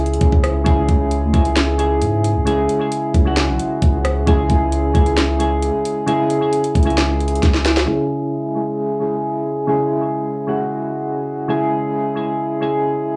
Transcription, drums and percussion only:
0.06 closed hi-hat
0.14 closed hi-hat
0.21 kick, closed hi-hat
0.32 kick
0.44 cross-stick, closed hi-hat
0.66 kick, closed hi-hat
0.89 kick, closed hi-hat
1.11 closed hi-hat
1.34 kick, closed hi-hat
1.45 closed hi-hat
1.56 finger snap, snare, closed hi-hat
1.79 closed hi-hat
2.02 closed hi-hat
2.24 closed hi-hat
2.47 closed hi-hat
2.69 closed hi-hat
2.92 closed hi-hat
3.14 kick, closed hi-hat
3.37 finger snap, snare, closed hi-hat
3.60 closed hi-hat
3.82 kick, closed hi-hat
4.05 cross-stick, closed hi-hat
4.27 kick, closed hi-hat
4.50 kick, closed hi-hat
4.72 closed hi-hat
4.95 kick, closed hi-hat
5.06 closed hi-hat
5.17 finger snap, snare, closed hi-hat
5.40 closed hi-hat
5.62 closed hi-hat
5.85 closed hi-hat
6.08 closed hi-hat
6.30 closed hi-hat
6.53 closed hi-hat
6.64 closed hi-hat
6.75 kick, closed hi-hat
6.83 closed hi-hat
6.90 closed hi-hat
6.98 finger snap, snare, closed hi-hat
7.20 closed hi-hat
7.28 closed hi-hat
7.35 closed hi-hat
7.43 kick, snare, closed hi-hat
7.54 snare
7.66 snare, closed hi-hat
7.77 snare

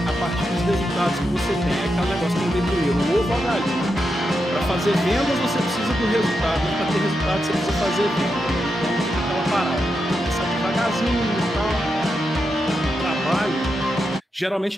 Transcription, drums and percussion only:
0.08 kick, open hi-hat
0.25 open hi-hat
0.33 kick
0.41 snare, open hi-hat
0.57 kick, open hi-hat
0.73 kick, open hi-hat
0.90 open hi-hat
1.06 snare, open hi-hat
1.22 kick, open hi-hat
1.37 kick, open hi-hat
1.54 open hi-hat
1.62 kick
1.70 snare, open hi-hat
1.86 kick, open hi-hat
2.03 kick, open hi-hat
2.19 open hi-hat
2.35 snare, open hi-hat
2.51 kick, open hi-hat
2.67 kick, open hi-hat
2.83 open hi-hat
2.92 kick
2.99 snare, open hi-hat
3.16 kick, open hi-hat
3.32 kick, snare
3.49 snare
3.65 snare
3.82 snare
3.97 kick, crash
4.29 snare, crash
4.62 kick, crash
4.94 snare, crash
5.10 kick, crash
5.26 crash
5.58 snare, crash
5.90 kick, crash
6.23 snare, crash
6.39 kick
6.56 kick, crash
6.88 snare, crash
7.20 kick, crash
7.53 snare, crash
7.69 kick, crash
7.85 crash
8.16 snare, crash
8.49 kick, crash
8.82 snare
8.98 snare
9.13 kick, crash
9.45 snare, crash
9.78 kick, crash
10.09 snare, crash
10.26 kick
10.42 crash
10.74 snare, crash
11.06 kick, crash
11.38 snare, crash
11.55 kick
11.70 kick, crash
12.03 snare, crash
12.35 kick, crash
12.67 snare, crash
12.84 kick
12.99 crash
13.32 snare, crash
13.64 kick, crash
13.97 snare, crash
14.14 snare

